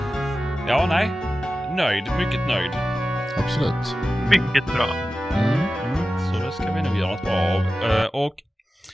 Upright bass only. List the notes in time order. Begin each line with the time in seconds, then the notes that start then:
0.14 C#2
0.78 F#2
1.23 C#2
2.09 B1
2.74 B1
3.38 B1
4.03 B1
4.67 E2
5.30 E2
5.94 F#2
6.59 F#2
7.23 F#2
7.90 F#2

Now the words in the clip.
ja, nej, nöjd, mycket nöjd. Absolut. Mm. Mycket bra. Mm. Mm, mm, så det ska vi nog göra något bra av. Eh, och